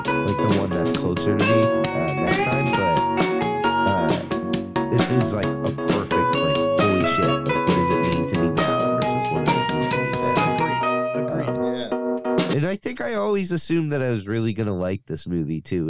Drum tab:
HH |x-x-x-x-x-x-x-x-|x-x-x-x-x-x-x-x-|x-x-x-x-x-x-x-x-|x-x-x-x-x-x-x-x-|
SD |----o--o----o---|----o--o----o---|----o-------oo--|----o-------oo--|
BD |--------o-o-----|o-----o-o-o---o-|------o-o-o---o-|o-----o-o-o---o-|

HH |x-x-x-x-x-x-x-x-|x-x-x-x-x-x-x-x-|----------------|
SD |----o--o----o---|----o--o----o---|--------------oo|
BD |--------o-o-----|o-----o-o-o---o-|----------------|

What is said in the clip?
like the one that's closer to me uh next time but uh this is like a perfect like holy shit like what does it mean to me now versus what did it mean to me then Agreed. Agreed. Um, yeah, and I think I always assumed that I was really gonna like this movie too